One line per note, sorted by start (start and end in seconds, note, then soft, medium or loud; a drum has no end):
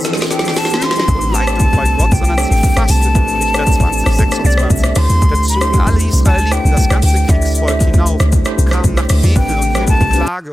0.00 0.30 E3 medium
0.00 0.31 C4 medium
0.00 0.31 D4 medium
0.00 1.10 E4 medium
0.00 0.71 G4 medium
0.00 0.32 A4 medium
0.00 1.10 C6 medium
0.05 0.42 A5 medium
0.05 snare medium
0.05 shaker medium
0.13 snare soft
0.17 shaker medium
0.22 snare medium
0.30 0.62 E3 medium
0.30 0.62 C4 medium
0.30 0.62 D4 medium
0.30 0.62 A4 medium
0.30 0.59 G5 medium
0.30 snare medium
0.30 shaker medium
0.39 snare medium
0.45 0.56 G5 medium
0.45 snare medium
0.45 shaker soft
0.56 0.81 F#5 medium
0.56 0.85 A5 loud
0.56 snare medium
0.56 shaker medium
0.65 snare medium
0.70 1.01 E3 medium
0.70 1.01 C4 medium
0.70 1.01 D4 medium
0.70 1.01 G4 medium
0.70 snare medium
0.70 shaker medium
0.82 1.07 E5 medium
0.82 1.37 C6 loud
0.82 snare medium
0.82 shaker medium
0.91 snare medium
0.96 snare medium
0.96 shaker medium
1.08 1.70 A1 loud
1.08 1.39 A3 medium
1.08 1.40 C4 medium
1.08 1.40 D4 medium
1.08 1.40 G4 medium
1.08 1.40 B4 medium
1.08 kick loud
1.08 shaker medium
1.21 shaker medium
1.34 2.15 A5 loud
1.34 shaker medium
1.47 2.20 A3 medium
1.47 2.20 C4 medium
1.47 2.20 D4 medium
1.47 2.20 G4 medium
1.47 2.20 A4 medium
1.47 cross-stick loud
1.47 shaker medium
1.60 kick loud
1.60 shaker medium
1.73 1.95 C2 loud
1.73 kick loud
1.73 shaker medium
1.86 shaker medium
1.99 2.10 A1 medium
1.99 shaker medium
2.12 2.45 C2 loud
2.12 2.92 G5 loud
2.12 kick loud
2.12 shaker medium
2.24 shaker medium
2.37 3.00 A3 medium
2.37 3.00 C4 medium
2.37 3.00 D4 medium
2.37 3.00 G4 medium
2.37 3.00 A4 medium
2.37 cross-stick medium
2.37 shaker medium
2.51 2.62 A1 medium
2.51 shaker medium
2.63 kick medium
2.63 shaker medium
2.77 2.87 A1 loud
2.77 cross-stick loud
2.77 shaker medium
2.89 3.17 C2 loud
2.89 4.47 A5 loud
2.89 open hi-hat medium
2.89 shaker loud
3.03 shaker medium
3.15 3.77 A1 loud
3.15 3.46 A3 medium
3.15 3.46 C4 medium
3.15 3.47 D4 medium
3.15 3.47 G4 medium
3.15 3.47 B4 medium
3.15 kick loud
3.15 shaker medium
3.28 shaker medium
3.41 shaker medium
3.54 4.16 A3 medium
3.54 4.16 C4 medium
3.54 4.16 D4 medium
3.54 4.16 G4 medium
3.54 4.17 D5 loud
3.54 cross-stick loud
3.54 shaker medium
3.67 kick medium
3.67 shaker medium
3.80 4.02 A1 medium
3.80 kick loud
3.80 shaker medium
3.93 shaker medium
4.06 4.28 A1 medium
4.06 cross-stick loud
4.06 shaker medium
4.18 kick loud
4.18 shaker medium
4.31 4.95 A3 medium
4.31 4.38 B3 medium
4.31 4.95 D4 medium
4.31 4.96 G4 medium
4.31 4.97 D5 medium
4.31 cross-stick loud
4.31 shaker medium
4.38 4.99 C4 medium
4.44 4.67 C2 loud
4.44 4.73 D5 medium
4.44 shaker medium
4.58 cross-stick loud
4.58 shaker medium
4.70 4.92 C2 loud
4.70 4.99 E5 medium
4.70 kick medium
4.70 shaker medium
4.84 cross-stick loud
4.84 shaker medium
4.96 5.08 D2 loud
4.96 5.48 A3 medium
4.96 5.48 D4 medium
4.96 5.48 E4 medium
4.96 5.48 G4 medium
4.96 5.03 B4 medium
4.96 5.49 C6 loud
4.96 cross-stick medium
4.96 open hi-hat medium
4.96 shaker loud
5.03 5.52 C5 medium
5.10 5.20 E2 medium
5.10 shaker medium
5.22 5.84 D2 loud
5.22 kick loud
5.22 shaker medium
5.35 shaker medium
5.48 5.96 C6 loud
5.48 shaker medium
5.61 6.33 A3 medium
5.61 6.34 D4 medium
5.61 6.34 E4 medium
5.61 6.34 G4 medium
5.61 6.34 C5 medium
5.61 cross-stick loud
5.61 shaker medium
5.74 kick loud
5.74 shaker medium
5.87 6.09 E2 loud
5.87 kick loud
5.87 shaker medium
6.00 shaker medium
6.13 6.24 C2 medium
6.13 shaker medium
6.25 6.59 D2 loud
6.25 6.54 A5 loud
6.25 kick loud
6.25 shaker medium
6.38 shaker medium
6.51 7.14 A3 medium
6.51 7.14 D4 medium
6.51 7.14 E4 medium
6.51 7.14 G4 medium
6.51 7.14 B4 medium
6.51 7.04 G5 loud
6.51 cross-stick medium
6.51 shaker medium
6.65 6.75 C2 medium
6.65 shaker medium
6.77 kick medium
6.77 shaker medium
6.90 7.01 C2 medium
6.90 cross-stick loud
6.90 shaker medium
7.02 7.25 D2 medium
7.02 7.32 G5 loud
7.02 open hi-hat medium
7.02 shaker loud
7.16 shaker medium
7.29 7.91 D2 loud
7.29 7.60 A3 medium
7.29 7.60 D4 medium
7.29 7.60 E4 medium
7.29 7.61 G4 medium
7.29 7.61 D5 medium
7.29 7.55 E5 loud
7.29 kick loud
7.29 shaker medium
7.42 shaker medium
7.55 8.04 E5 medium
7.55 shaker medium
7.68 8.30 A3 medium
7.68 8.30 D4 medium
7.68 8.30 E4 medium
7.68 8.30 G4 medium
7.68 8.30 C5 medium
7.68 cross-stick loud
7.68 shaker medium
7.80 kick medium
7.80 shaker medium
7.94 8.16 D2 medium
7.94 kick loud
7.94 shaker medium
8.06 shaker medium
8.20 8.42 D2 medium
8.20 cross-stick loud
8.20 shaker medium
8.32 kick loud
8.32 shaker medium
8.45 9.18 A3 medium
8.45 9.18 D4 medium
8.45 9.18 E4 medium
8.45 9.18 G4 medium
8.45 8.85 C5 loud
8.45 cross-stick loud
8.45 shaker medium
8.58 8.80 C2 medium
8.58 shaker medium
8.71 cross-stick loud
8.71 shaker soft
8.84 9.06 C2 loud
8.84 kick medium
8.84 shaker medium
8.97 9.10 D5 medium
8.97 9.10 G5 medium
8.97 cross-stick loud
8.97 shaker medium
9.09 9.21 D2 medium
9.09 9.23 B4 medium
9.09 9.23 E5 medium
9.09 cross-stick loud
9.09 open hi-hat medium
9.09 shaker loud
9.23 9.34 E2 medium
9.23 9.48 A4 medium
9.23 9.48 D5 medium
9.23 shaker medium
9.36 9.98 A1 loud
9.36 9.67 A3 medium
9.36 9.46 C4 medium
9.36 9.67 C4 medium
9.36 9.47 D4 medium
9.36 9.67 D4 medium
9.36 9.47 G4 medium
9.36 9.67 G4 medium
9.36 9.47 B4 loud
9.36 9.68 B4 medium
9.36 9.85 G5 loud
9.36 kick loud
9.36 shaker medium
9.49 shaker medium
9.62 shaker medium
9.75 10.28 A3 medium
9.75 10.10 C4 medium
9.75 10.28 C4 medium
9.75 10.10 D4 medium
9.75 10.28 D4 medium
9.75 10.10 G4 medium
9.75 10.28 G4 medium
9.75 9.82 A#4 medium
9.75 10.11 B4 medium
9.75 cross-stick loud
9.75 shaker medium
9.82 10.28 B4 medium
9.87 10.28 A5 loud
9.87 kick loud
9.87 shaker medium
10.01 10.23 C2 loud
10.01 kick loud
10.01 shaker medium
10.13 10.28 C4 medium
10.13 10.28 D4 medium
10.13 10.28 G4 medium
10.13 10.28 B4 medium
10.13 shaker medium